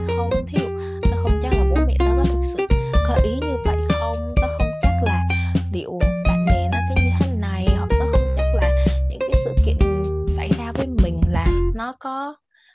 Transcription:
Already playing: upright bass F2, hollow-body jazz guitar G#4
0.09 hollow-body jazz guitar A#4, closed hi-hat
0.31 upright bass F2, hollow-body jazz guitar C5, closed hi-hat
0.56 hollow-body jazz guitar G4, snare, closed hi-hat
0.81 closed hi-hat
1.03 upright bass F2, hollow-body jazz guitar A#4, kick, closed hi-hat
1.27 upright bass D2, hollow-body jazz guitar G#4, kick, closed hi-hat
1.52 upright bass C2, hollow-body jazz guitar G4, kick, closed hi-hat
1.76 hollow-body jazz guitar D#4, closed hi-hat
2.00 hollow-body jazz guitar F4, closed hi-hat
2.24 snare, closed hi-hat
2.48 closed hi-hat
2.59 hollow-body jazz guitar G4
2.70 upright bass C3, hollow-body jazz guitar A#4, kick, closed hi-hat
2.93 upright bass D2, hollow-body jazz guitar D5, kick, closed hi-hat
3.16 upright bass D#2, hollow-body jazz guitar C5, kick, closed hi-hat
3.42 hollow-body jazz guitar A#4, closed hi-hat
3.65 upright bass D#2, hollow-body jazz guitar G#4, closed hi-hat
3.90 hollow-body jazz guitar D5, snare, closed hi-hat
4.13 closed hi-hat
4.37 upright bass D#2, hollow-body jazz guitar D5, kick, closed hi-hat
4.60 upright bass D#3, hollow-body jazz guitar D#5, kick, closed hi-hat
4.83 upright bass F2, hollow-body jazz guitar F5, kick, closed hi-hat
5.06 hollow-body jazz guitar G#5, closed hi-hat
5.30 hollow-body jazz guitar G5, closed hi-hat
5.55 snare, closed hi-hat
5.79 closed hi-hat
6.01 upright bass F3, hollow-body jazz guitar D5, kick, closed hi-hat
6.25 upright bass F3, hollow-body jazz guitar D#5, kick, closed hi-hat
6.47 upright bass F2, hollow-body jazz guitar F5, kick, closed hi-hat
6.72 hollow-body jazz guitar G#5, closed hi-hat
6.96 upright bass F2, hollow-body jazz guitar G5, snare, closed hi-hat
7.21 snare, closed hi-hat
7.45 closed hi-hat
7.67 upright bass F2, hollow-body jazz guitar G#4, kick, closed hi-hat
7.90 upright bass D2, hollow-body jazz guitar A#4, kick, closed hi-hat
8.13 upright bass C2, hollow-body jazz guitar C5, kick, closed hi-hat
8.39 hollow-body jazz guitar D#5, closed hi-hat
8.62 hollow-body jazz guitar D5, closed hi-hat
8.86 snare, closed hi-hat
9.10 closed hi-hat
9.21 hollow-body jazz guitar C5
9.32 upright bass C3, hollow-body jazz guitar C5, kick, closed hi-hat
9.57 upright bass D2, kick, closed hi-hat
9.81 upright bass D#2, hollow-body jazz guitar G4, kick, closed hi-hat
10.04 closed hi-hat
10.27 upright bass D#2, closed hi-hat
10.51 snare, closed hi-hat
10.75 closed hi-hat
10.98 upright bass D#2, kick, snare
11.22 upright bass E2, mid tom
11.34 floor tom
11.46 upright bass F1, hollow-body jazz guitar F4, kick, crash

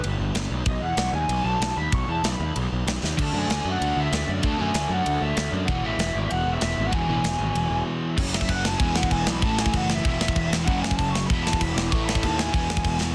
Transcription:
0.04 picked electric bass G1, ride
0.19 picked electric bass G1
0.35 picked electric bass G1, snare, ride
0.50 picked electric bass B1
0.66 picked electric bass B1, lead electric guitar D#5, kick, ride
0.81 picked electric bass E2, lead electric guitar F#5
0.97 picked electric bass B1, snare, ride
1.12 picked electric bass D#2, lead electric guitar G#5
1.28 picked electric bass B1, ride
1.44 picked electric bass B1, lead electric guitar A5
1.60 picked electric bass B1, snare, ride
1.77 picked electric bass D#2, lead electric guitar B5
1.92 picked electric bass B1, lead electric guitar C#6, kick, ride
2.08 picked electric bass E2, lead electric guitar A5
2.23 picked electric bass B1, lead electric guitar B5, snare, ride
2.39 picked electric bass D#2
2.56 picked electric bass B1, ride
2.72 picked electric bass B1
2.87 picked electric bass B1, snare, ride
3.03 picked electric bass D#2, snare
3.17 picked electric bass D2, overdriven electric guitar D3 A3 D4, kick, crash
3.22 lead electric guitar A5
3.32 picked electric bass F#2, overdriven electric guitar D3 A3 D4
3.37 lead electric guitar G#5
3.48 picked electric bass D2, snare, ride
3.65 picked electric bass F#2
3.70 lead electric guitar F#5
3.81 picked electric bass D2, ride
3.96 picked electric bass D2
4.00 lead electric guitar E5
4.12 picked electric bass D2, snare, ride
4.28 picked electric bass F#2, lead electric guitar D5
4.43 picked electric bass D2, overdriven electric guitar D3 A3 D4, lead electric guitar A5, kick, ride
4.57 picked electric bass F#2, overdriven electric guitar D3 A3 D4, lead electric guitar G#5
4.74 picked electric bass D2, snare, ride
4.89 picked electric bass F#2, lead electric guitar F#5
5.06 picked electric bass D2, ride
5.21 picked electric bass D2, lead electric guitar E5
5.37 picked electric bass D2, snare, ride
5.51 picked electric bass F#2, lead electric guitar D5
5.66 picked electric bass E1, overdriven electric guitar E2 B2 E3, lead electric guitar F#5, kick, ride
5.82 picked electric bass A1, overdriven electric guitar E2 B2 E3, lead electric guitar E5
5.98 picked electric bass E1, snare, ride
6.15 picked electric bass G#1, lead electric guitar D5
6.23 lead electric guitar E5
6.29 picked electric bass E1, lead electric guitar F#5, ride
6.45 picked electric bass E1
6.53 lead electric guitar E5
6.61 picked electric bass E1, snare, ride
6.78 picked electric bass G#1
6.86 lead electric guitar F#5
6.92 picked electric bass E1, overdriven electric guitar E2 B2 E3, lead electric guitar G#5, kick, ride
7.08 picked electric bass A1, overdriven electric guitar E2 B2 E3
7.24 picked electric bass E1, snare, ride
7.39 picked electric bass G#1
7.55 picked electric bass E1, ride
7.70 picked electric bass E1
8.17 picked electric bass F#1, overdriven electric guitar F#2 C#3 F#3, lead electric guitar C#5, kick, crash
8.33 lead electric guitar E5, snare
8.41 kick
8.49 picked electric bass F#1, lead electric guitar F#5, kick, crash
8.64 lead electric guitar A5, snare
8.78 picked electric bass E1, overdriven electric guitar E2 B2, lead electric guitar G#5, kick, crash
8.82 overdriven electric guitar E3
8.94 lead electric guitar F#5, snare
9.03 kick
9.10 picked electric bass E1, lead electric guitar G#5, kick, crash
9.26 picked electric bass B1, lead electric guitar B5, snare
9.42 picked electric bass A1, overdriven electric guitar A2 E3 A3, lead electric guitar A5, kick, crash
9.59 lead electric guitar G#5, snare
9.66 kick
9.73 picked electric bass F#1, lead electric guitar F#5, kick, crash
9.89 lead electric guitar E5, snare
10.04 picked electric bass E1, overdriven electric guitar E2 B2 E3, lead electric guitar E5, kick, crash
10.21 snare
10.28 kick
10.36 picked electric bass E1, kick, crash
10.51 picked electric bass E1, snare
10.65 picked electric bass F#1, overdriven electric guitar F#2 C#3, lead electric guitar F#5, kick, crash
10.70 overdriven electric guitar F#3
10.81 lead electric guitar G#5, snare
10.91 kick
10.95 picked electric bass F#1, lead electric guitar A5, kick
11.00 crash
11.10 lead electric guitar C#6
11.15 snare
11.27 picked electric bass E1, overdriven electric guitar E2, lead electric guitar B5, kick
11.31 overdriven electric guitar B2 E3, crash
11.42 lead electric guitar A5
11.47 snare
11.53 kick
11.61 picked electric bass E1, lead electric guitar B5, kick, crash
11.74 picked electric bass E1, lead electric guitar D6, snare
11.90 picked electric bass A1, overdriven electric guitar A2 E3, lead electric guitar C#6, kick, crash
11.95 overdriven electric guitar A3
12.05 lead electric guitar B5
12.09 snare
12.15 kick
12.22 picked electric bass D#2, lead electric guitar A5, kick, crash
12.38 lead electric guitar G#5, snare
12.53 picked electric bass E1, overdriven electric guitar E2 B2, lead electric guitar G#5, kick, crash
12.58 overdriven electric guitar E3
12.70 snare
12.77 kick
12.84 picked electric bass E1, kick, crash
13.00 picked electric bass E1, snare

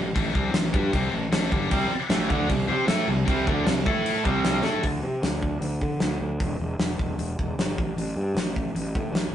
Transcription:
Already playing: fingered electric bass A1, distorted electric guitar A2 E3
0.15 fingered electric bass A1, distorted electric guitar A2 E3 A3, kick, crash
0.34 fingered electric bass C2, distorted electric guitar C3 G3 C4, kick
0.53 fingered electric bass A1, distorted electric guitar A2 E3, snare, crash
0.73 fingered electric bass G2, distorted electric guitar G3 D4 G4, kick
0.93 fingered electric bass C2, distorted electric guitar C3 G3 C4, kick, crash
1.13 fingered electric bass A1, distorted electric guitar A2 E3
1.32 fingered electric bass A1, distorted electric guitar A2 E3 A3, snare, crash
1.51 fingered electric bass G1, distorted electric guitar G2 D3 G3, kick
1.70 fingered electric bass C2, distorted electric guitar C3 G3 C4, kick, crash
1.91 muted fingered electric bass stroke, muted distorted electric guitar stroke
2.09 fingered electric bass A1, distorted electric guitar A2 E3 A3, snare, crash
2.27 fingered electric bass D2, distorted electric guitar D3 A3 D4, kick
2.47 fingered electric bass C2, distorted electric guitar C3 G3, kick, crash
2.67 fingered electric bass C3, distorted electric guitar C4 G4 C5
2.87 fingered electric bass A2, distorted electric guitar A3 E4 A4, snare, crash
3.07 fingered electric bass C2, distorted electric guitar C3 G3
3.25 fingered electric bass C2, distorted electric guitar C3 G3 C4, kick, crash
3.45 fingered electric bass D2, distorted electric guitar D3 A3 D4, kick
3.65 fingered electric bass C2, distorted electric guitar C3 G3, snare, crash
3.86 fingered electric bass A2, distorted electric guitar A3 E4 A4, kick
4.06 crash
4.24 fingered electric bass C2, distorted electric guitar C3 G3 C4, kick
4.45 snare, crash
4.62 fingered electric bass A2, distorted electric guitar A3 E4 A4, snare
4.83 fingered electric bass D2, kick, open hi-hat
5.03 fingered electric bass C3
5.22 fingered electric bass D2, snare, open hi-hat
5.43 kick
5.61 fingered electric bass D2, open hi-hat
5.81 fingered electric bass D3, kick
6.00 fingered electric bass D2, snare, open hi-hat
6.21 fingered electric bass D2
6.40 fingered electric bass E1, kick, open hi-hat
6.60 fingered electric bass E1
6.79 fingered electric bass E1, snare, open hi-hat
6.99 fingered electric bass E1, kick
7.18 fingered electric bass E1, open hi-hat
7.39 fingered electric bass E1, kick
7.58 fingered electric bass G1, snare, open hi-hat
7.78 fingered electric bass A1, kick
7.97 fingered electric bass A1, open hi-hat
8.16 fingered electric bass G2
8.35 fingered electric bass A1, snare, open hi-hat
8.56 kick
8.75 fingered electric bass A1, open hi-hat
8.95 fingered electric bass A2, kick
9.12 fingered electric bass A1, snare, open hi-hat
9.31 fingered electric bass B1

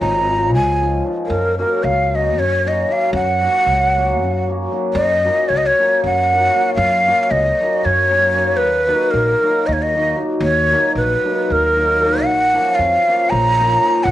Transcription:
Already playing: hammered dulcimer F3 G#3
0.00 upright bass G#1, ney A#5
0.30 hammered dulcimer F3 G#3 C#4 F4
0.55 upright bass C#2, ney G#5
0.80 hammered dulcimer F3 G#3 C#4 F4
1.04 hammered dulcimer F3 G#3 C#4 F4
1.26 upright bass F#2, ney A#4
1.58 hammered dulcimer F#3 A#3 C#4 F#4, ney A#4
1.84 upright bass C#2, ney F5
2.13 hammered dulcimer F#3 A#3 C#4 F#4, ney D#5
2.39 upright bass F#2, ney C#5
2.64 hammered dulcimer F#3 A#3 C#4 F#4, ney D#5
2.88 hammered dulcimer F#3 A#3 C#4 F#4
2.92 ney F5
3.13 upright bass F#2, ney F#5
3.41 hammered dulcimer F#3 A#3 C#4 F#4
3.66 upright bass C#2
3.96 hammered dulcimer F#3 A#3 C#4 F#4
4.22 upright bass F#2
4.48 hammered dulcimer F#3 A#3 C#4 F#4
4.71 hammered dulcimer F#3 A#3 C#4 F#4
4.94 upright bass F#2, ney D#5
5.24 hammered dulcimer F#3 A#3 C#4 F#4 A#4
5.49 upright bass C#2, ney C#5
5.57 ney D#5
5.66 ney C#5
5.79 hammered dulcimer F#3 A#3 C#4 F#4 A#4
6.04 upright bass F#2, ney F#5
6.32 hammered dulcimer F#3 A#3 C#4 F#4 A#4
6.55 hammered dulcimer F#3 A#3 C#4 F#4 A#4
6.75 upright bass F#2, ney F5
7.07 hammered dulcimer F#3 A#3 C#4 F#4 A#4
7.23 ney F5
7.31 upright bass C#2, ney D#5
7.60 hammered dulcimer F#3 A#3 C#4 F#4 A#4
7.85 upright bass F#2, ney C#5
8.10 hammered dulcimer F#3 A#3 C#4 F#4 A#4
8.33 hammered dulcimer F#3 A#3 C#4 F#4 A#4
8.57 upright bass D#2, ney B4
8.87 hammered dulcimer F#3 A#3 D#4 F#4 A#4
9.11 upright bass A#1, ney A#4
9.41 hammered dulcimer F#3 A#3 D#4 F#4 A#4
9.67 upright bass D#2, ney D#5
9.73 ney C#5
9.82 ney D#5
9.94 hammered dulcimer F#3 A#3 D#4 F#4 A#4
10.16 hammered dulcimer F#3 A#3 D#4 F#4 A#4
10.40 upright bass D#2, ney C#5
10.71 hammered dulcimer F#3 A#3 D#4 F#4 A#4
10.95 upright bass A#1, ney B4
11.23 hammered dulcimer F#3 A#3 D#4 F#4 A#4
11.50 upright bass D#2, ney A#4
11.76 hammered dulcimer F#3 A#3 D#4 F#4 A#4
12.01 hammered dulcimer F#3 A#3 D#4 F#4 A#4
12.24 upright bass A#1, ney F#5
12.53 hammered dulcimer F3 A#3 C#4 F4 A#4
12.75 upright bass F2, ney F5
13.08 hammered dulcimer F3 A#3 C#4 F4 A#4
13.30 upright bass A#1, ney A#5
13.59 hammered dulcimer F3 A#3 C#4 F4 A#4
13.80 hammered dulcimer F3 A#3 C#4 F4 A#4
14.04 upright bass A#1, ney F#5

